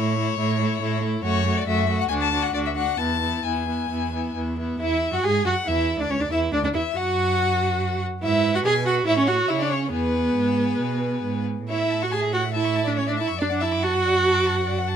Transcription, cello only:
0.00 0.35 A2 medium
0.39 0.77 A2 medium
0.82 1.20 A2 medium
1.24 1.62 F#2 medium
1.67 2.05 F#2 medium
2.10 2.49 D2 medium
2.54 2.94 D2 soft
2.99 3.40 E2 soft
3.45 3.85 E2 soft
3.90 4.30 E2 soft
4.35 4.75 E2 soft
4.80 5.10 E2 medium
5.12 5.17 F#2 soft
5.24 5.44 G#2 medium
5.45 5.53 F#2 medium
5.67 5.98 E2 medium
5.99 6.09 D2 soft
6.10 6.14 C#2 medium
6.20 6.30 D2 medium
6.31 6.52 E2 medium
6.53 6.57 D2 medium
6.64 6.68 D2 soft
6.74 6.82 E2 medium
6.95 8.00 F#2 medium
8.23 8.62 G#2 medium
8.65 9.06 B2 medium
9.07 9.49 A2 medium
9.50 9.92 C#3 medium
9.93 10.35 E2 medium
10.36 10.79 G#2 soft
10.81 11.24 B2 soft
11.24 11.68 G#2 soft
11.69 13.36 A2 medium
13.40 14.96 F#2 medium

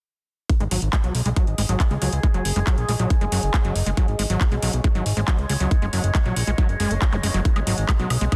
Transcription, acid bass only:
0.60 0.64 G#3 medium
0.71 0.81 F#3 medium
0.93 0.97 G#3 medium
1.04 1.13 F#3 medium
1.26 1.29 G#3 medium
1.36 1.46 F#3 medium
1.58 1.62 G#3 medium
1.69 1.79 F#3 medium
1.91 1.95 G#3 medium
2.02 2.11 F#3 medium
2.23 2.27 G#3 medium
2.34 2.44 F#3 medium
2.56 2.60 G#3 medium
2.67 2.76 F#3 medium
2.89 2.92 G#3 medium
2.99 3.09 F#3 medium
3.21 3.25 G#3 medium
3.32 3.42 F#3 medium
3.54 3.58 G#3 medium
3.65 3.74 F#3 medium
3.86 3.90 G#3 medium
3.97 4.07 F#3 medium
4.19 4.23 G#3 medium
4.30 4.40 F#3 medium
4.52 4.56 G#3 medium
4.62 4.72 F#3 medium
4.84 4.88 G#3 medium
4.95 5.05 F#3 medium
5.17 5.21 G#3 medium
5.28 5.37 F#3 medium
5.49 5.53 G#3 medium
5.60 5.70 F#3 medium
5.82 5.86 G#3 medium
5.93 6.03 F#3 medium
6.15 6.19 G#3 medium
6.26 6.35 F#3 medium
6.47 6.51 G#3 medium
6.58 6.68 F#3 medium
6.80 6.92 G#3 loud
6.91 6.95 A#3 medium
7.12 7.16 G#3 medium
7.23 7.27 G#3 medium
7.34 7.41 F#3 medium
7.56 7.60 G#3 medium
7.67 7.76 F#3 medium
7.89 7.92 G#3 medium
7.99 8.09 F#3 medium
8.21 8.25 G#3 medium
8.32 8.35 F#3 medium

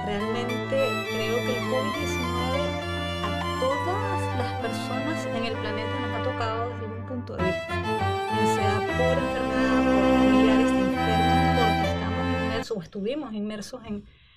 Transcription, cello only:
0.19 0.96 A2 medium
1.07 1.84 A2 medium
1.94 2.72 F2 medium
2.81 3.59 F2 medium
3.71 4.58 G2 medium
4.61 5.52 A2 medium
5.54 7.15 G2 medium
7.38 7.46 E2 medium
7.69 7.84 F2 medium
7.84 7.90 A2 medium
7.99 8.07 G2 medium
8.30 8.59 A2 medium
8.60 8.68 G2 medium
8.90 9.21 E2 medium
9.20 10.95 C2 medium
10.96 11.85 E2 medium
11.84 12.63 F2 medium

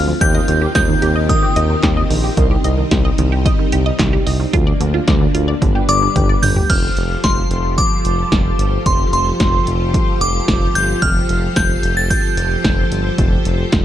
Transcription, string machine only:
0.00 0.19 A3 medium
0.00 4.50 C4 medium
0.00 2.33 F4 medium
0.21 2.35 D#3 medium
0.21 2.35 A#3 medium
0.21 2.35 G4 medium
2.37 4.52 G3 medium
2.37 4.51 D#4 medium
4.53 5.61 F3 medium
4.53 5.61 A#3 medium
4.53 6.68 D4 medium
5.62 6.69 G3 medium
5.62 6.69 B3 medium
6.70 13.84 F3 medium
6.70 13.84 F4 medium
6.70 13.84 G4 medium
6.70 13.84 A4 medium
6.70 13.84 C5 medium

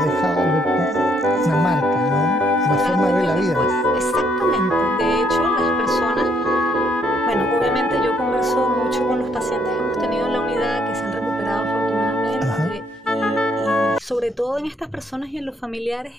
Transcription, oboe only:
0.06 0.35 A4 soft
0.36 0.65 A4 soft
0.66 0.93 A4 soft
0.94 1.23 A4 soft
1.24 1.51 B4 medium
1.52 1.81 B4 soft
1.82 2.10 B4 soft
2.11 2.40 B4 soft
2.40 2.68 B4 soft
2.69 2.97 B4 soft
2.97 3.25 B4 soft
3.26 3.54 B4 soft
3.54 3.83 B4 medium
3.84 4.12 B4 soft
4.13 4.41 B4 soft
4.41 4.69 B4 soft
4.70 4.99 G#4 soft
4.99 5.28 G#4 soft
5.28 5.57 G#4 soft
5.57 5.86 G#4 soft
5.87 6.15 G#4 soft
6.16 6.44 G#4 soft
6.45 6.73 G#4 soft
6.74 7.02 G#4 soft
7.03 7.31 A4 soft
7.31 7.59 A4 soft
7.60 7.88 A4 soft
7.88 8.17 A4 soft
8.18 9.17 B4 soft
9.34 9.95 B4 soft
9.95 10.59 B4 soft
10.57 11.21 A4 soft
11.21 12.74 A4 soft
13.06 13.13 A4 medium
13.22 13.29 G#4 medium
13.36 13.50 A4 medium
13.66 13.95 C#5 medium

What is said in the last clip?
dejado algo, una marca, ¿no? En la forma de ver la vida. Exactamente. De hecho, las personas bueno, obviamente yo converso mucho con los pacientes que hemos tenido en la unidad, que se han recuperado afortunadamente, y, y, sobre todo en estas personas y en los familiares,